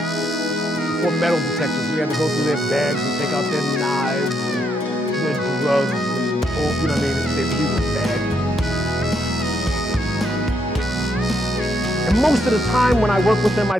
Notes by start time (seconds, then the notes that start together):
Already playing: E3 G#3 B3 D#4 G#4 B4
0.21 B3
0.49 D#4
0.76 G#4 A#4
1.03 G#3 G#4
1.30 D#4
1.56 G#4 B4
1.84 D#4
2.10 B2 F#3 F#4 G#4 D#5
2.37 B3
2.54 F#5
2.91 G#4 E5
3.19 F#3
3.46 D#4 D#5
3.73 G#4 C#5
4.00 D#4 B4
4.26 B2 G#4 D#5
4.53 B3
4.80 D#4
5.08 G#4
5.12 C#5
5.34 F#3 B4
5.61 D#4
5.89 G#4 D#5
6.16 D#4
6.42 E1 E3 G#3 B3 D#4 G#4 D#5, kick, ride
6.69 B3 D#4 G#4
6.83 E1 F#5
6.95 G#3 B3 D#4 G#4, snare, ride, tambourine
7.22 B3 D#4 G#4 E5
7.50 E3 G#3 B3 D#4 G#4, ride
7.78 G#1 B3 D#4 G#4 D#5, kick
8.04 G#3 B3 D#4 G#4 C#5, snare, ride, tambourine
8.31 F#1 B3 D#4 G#4
8.58 E1 E3 G#3 B3 D#4 G#4, kick, ride
8.62 B4
8.84 B3 D#4 G#4
8.99 E1 E5
9.12 G#3 B3 D#4 G#4, snare, ride, tambourine
9.39 B3 D#4 G#4 D#5
9.66 E3 G#3 B3 D#4 G#4, kick, ride
9.93 G#1 B3 D#4 G#4, kick
9.97 C#5
10.20 G#3 B3 D#4 G#4, snare, ride, tambourine
10.25 B4
10.47 B3 D#4 G#4, kick
10.75 B1 B2 D#3 F#3 G#3 B3 D#4 F#4 G#4, kick, ride
10.79 B4
11.02 F#3 B3 D#4 G#4
11.16 B1 D#5
11.28 F#3 B3 D#4 G#4, snare, ride, tambourine
11.55 F#3 B3 D#4 G#4
11.59 C#5
11.82 B2 D#3 F#3 B3 D#4 G#4, ride
12.10 D#2 F#3 D#4 G#4 B4, kick
12.37 F#3 B3 D#4 G#4 A#4, snare, ride, tambourine
12.64 A#1 F#3 B3 D#4 G#4
12.91 B1 B2 D#3 F#3 B3 D#4 G#4, kick, ride
12.95 G#4
13.18 F#3 B3 D#4 G#4
13.33 B1
13.45 F#3 B3 D#4 G#4, snare, ride, tambourine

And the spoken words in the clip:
Before metal detectors, we had to go through their bags and take out their knives and their drugs and all, you know I mean? They, these were bad kids. And most of the time when I worked with them, I